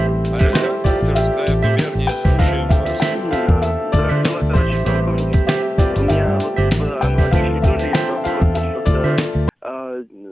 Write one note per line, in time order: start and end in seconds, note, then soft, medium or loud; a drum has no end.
0.00 0.46 A1 loud
0.00 7.29 C3 medium
0.00 0.50 G3 medium
0.00 2.37 A3 medium
0.00 0.50 C4 medium
0.00 0.51 E4 medium
0.00 0.11 G4 medium
0.00 2.37 G4 loud
0.00 0.50 B4 medium
0.00 0.51 C5 loud
0.09 muted clean electric guitar stroke medium
0.23 muted clean electric guitar stroke soft
0.23 closed hi-hat medium
0.39 0.52 G4 soft
0.39 0.53 C5 medium
0.39 0.52 E5 medium
0.39 kick loud
0.39 closed hi-hat medium
0.53 0.83 E4 medium
0.53 0.75 G4 medium
0.53 0.85 C5 medium
0.53 0.71 C5 medium
0.53 0.70 E5 medium
0.53 snare loud
0.53 closed hi-hat medium
0.71 muted clean electric guitar stroke soft
0.84 1.14 F4 medium
0.84 1.00 G4 medium
0.84 1.00 C5 medium
0.84 1.16 D5 medium
0.84 1.01 G5 medium
0.84 muted fingered electric bass stroke medium
0.84 kick medium
0.84 closed hi-hat medium
1.01 1.29 A1 medium
1.01 muted clean electric guitar stroke soft
1.15 2.05 G4 medium
1.15 2.11 E5 loud
1.15 muted clean electric guitar stroke soft
1.15 closed hi-hat loud
1.32 muted clean electric guitar stroke soft
1.47 1.62 A1 medium
1.47 closed hi-hat medium
1.63 1.76 A2 medium
1.63 1.76 G4 medium
1.63 1.76 C5 medium
1.63 1.77 E5 medium
1.77 muted clean electric guitar stroke soft
1.77 muted fingered electric bass stroke medium
1.77 snare loud
1.77 closed hi-hat loud
1.94 2.07 A1 medium
1.94 muted clean electric guitar stroke soft
2.07 2.38 B4 medium
2.07 2.37 G5 loud
2.07 closed hi-hat medium
2.24 2.40 C2 medium
2.24 2.38 G4 medium
2.24 2.38 C5 medium
2.24 2.39 E5 medium
2.24 kick loud
2.24 snare soft
2.38 2.93 D2 loud
2.38 4.53 D3 medium
2.38 2.82 E3 medium
2.38 2.81 F3 medium
2.38 2.82 C4 medium
2.38 4.53 D4 medium
2.38 2.60 F4 medium
2.38 4.53 A4 medium
2.38 2.69 A4 medium
2.38 2.55 C5 medium
2.38 2.54 E5 medium
2.38 2.68 F5 loud
2.38 kick loud
2.38 closed hi-hat medium
2.55 muted clean electric guitar stroke soft
2.69 2.99 G4 medium
2.69 2.98 E5 loud
2.69 muted clean electric guitar stroke soft
2.69 kick loud
2.69 closed hi-hat medium
2.85 2.99 F4 soft
2.85 2.99 C5 medium
2.85 2.99 E5 medium
2.85 closed hi-hat medium
3.00 3.19 F4 medium
3.00 3.17 C5 medium
3.00 3.30 C5 medium
3.00 3.15 E5 loud
3.00 3.29 G5 loud
3.00 snare loud
3.00 closed hi-hat medium
3.17 muted clean electric guitar stroke soft
3.31 3.46 F4 medium
3.31 3.61 A4 medium
3.31 3.47 C5 medium
3.31 3.47 E5 medium
3.31 3.60 F5 loud
3.31 muted fingered electric bass stroke medium
3.31 closed hi-hat medium
3.49 3.75 E2 medium
3.49 kick loud
3.62 3.92 A4 medium
3.62 3.94 E5 loud
3.62 muted clean electric guitar stroke soft
3.62 closed hi-hat loud
3.79 muted clean electric guitar stroke soft
3.92 4.08 D2 medium
3.92 4.52 F4 medium
3.92 4.57 D5 loud
3.92 kick loud
3.92 closed hi-hat medium
4.09 4.23 D3 loud
4.09 4.22 F4 medium
4.09 4.23 C5 medium
4.09 4.24 E5 medium
4.23 muted clean electric guitar stroke soft
4.23 snare loud
4.23 closed hi-hat loud
4.40 4.54 D2 medium
4.40 muted clean electric guitar stroke soft
4.53 4.82 A1 loud
4.53 7.31 A3 medium
4.53 5.44 E4 medium
4.53 4.70 G4 medium
4.53 7.30 G4 loud
4.53 5.43 C5 medium
4.53 4.70 C5 medium
4.53 4.70 E5 medium
4.53 kick loud
4.53 closed hi-hat medium
4.71 4.84 G4 soft
4.71 4.85 C5 medium
4.71 4.84 E5 medium
4.71 snare soft
4.85 5.39 A1 loud
4.85 5.28 G3 medium
4.85 5.29 C4 medium
4.85 5.04 G4 medium
4.85 5.28 B4 medium
4.85 5.02 C5 medium
4.85 5.01 E5 medium
4.85 closed hi-hat medium
5.02 muted clean electric guitar stroke medium
5.16 muted clean electric guitar stroke soft
5.16 closed hi-hat medium
5.33 5.46 G4 soft
5.33 5.47 C5 soft
5.33 5.46 E5 medium
5.33 kick loud
5.33 closed hi-hat medium
5.47 5.66 G4 medium
5.47 5.77 G4 medium
5.47 5.64 C5 medium
5.47 5.76 E5 medium
5.47 5.63 E5 medium
5.47 snare loud
5.47 closed hi-hat medium
5.64 muted clean electric guitar stroke soft
5.78 6.07 G3 soft
5.78 6.07 B3 soft
5.78 6.07 C4 medium
5.78 6.08 F4 medium
5.78 5.93 G4 soft
5.78 5.93 C5 medium
5.78 6.07 D5 medium
5.78 5.94 G5 medium
5.78 muted fingered electric bass stroke soft
5.78 kick medium
5.78 closed hi-hat medium
5.96 6.08 G1 loud
5.96 closed hi-hat medium
6.08 6.24 G1 loud
6.08 6.98 G4 medium
6.08 6.98 E5 loud
6.08 muted clean electric guitar stroke soft
6.08 closed hi-hat loud
6.26 6.39 G2 medium
6.26 muted clean electric guitar stroke soft
6.40 closed hi-hat medium
6.56 6.70 G1 medium
6.56 6.70 G4 medium
6.56 6.71 C5 medium
6.56 6.71 E5 medium
6.71 6.86 A1 medium
6.71 snare loud
6.71 closed hi-hat loud
6.88 muted clean electric guitar stroke soft
7.01 7.29 C2 medium
7.01 7.10 B4 medium
7.01 7.08 G5 loud
7.01 closed hi-hat medium
7.18 7.32 G4 medium
7.18 7.33 C5 medium
7.18 7.33 E5 medium
7.18 kick medium
7.18 snare soft
7.31 7.86 D2 loud
7.31 9.47 D3 medium
7.31 7.75 E3 medium
7.31 7.75 F3 medium
7.31 7.75 C4 soft
7.31 9.47 C4 medium
7.31 9.47 D4 medium
7.31 7.52 F4 medium
7.31 9.47 A4 loud
7.31 7.62 A4 medium
7.31 7.50 C5 medium
7.31 7.49 E5 medium
7.31 7.64 F5 loud
7.31 kick loud
7.31 closed hi-hat medium
7.50 muted clean electric guitar stroke soft
7.62 7.71 G4 medium
7.62 7.69 E5 medium
7.62 muted clean electric guitar stroke soft
7.62 kick loud
7.62 closed hi-hat medium
7.79 7.93 F4 soft
7.79 7.94 C5 soft
7.79 7.93 E5 medium
7.79 closed hi-hat medium
7.93 8.13 F4 medium
7.93 8.12 C5 medium
7.93 8.18 C5 medium
7.93 8.10 E5 medium
7.93 8.19 G5 loud
7.93 snare loud
7.93 closed hi-hat medium
8.12 muted clean electric guitar stroke soft
8.17 8.25 E5 medium
8.24 8.41 F4 medium
8.24 8.55 A4 medium
8.24 8.41 C5 medium
8.24 8.41 E5 medium
8.24 8.57 F5 medium
8.24 muted fingered electric bass stroke medium
8.24 closed hi-hat medium
8.42 8.69 E2 medium
8.42 muted clean electric guitar stroke soft
8.42 kick loud
8.55 8.64 A4 medium
8.55 8.62 E5 loud
8.55 muted clean electric guitar stroke soft
8.55 closed hi-hat medium
8.74 muted clean electric guitar stroke soft
8.85 9.02 D2 loud
8.85 9.45 F4 medium
8.85 9.49 D5 loud
8.85 kick loud
8.85 closed hi-hat medium
9.04 9.16 D3 loud
9.04 9.17 F4 medium
9.04 9.18 C5 medium
9.04 9.19 E5 medium
9.18 snare loud
9.18 closed hi-hat loud
9.35 9.47 D2 medium
9.35 muted clean electric guitar stroke soft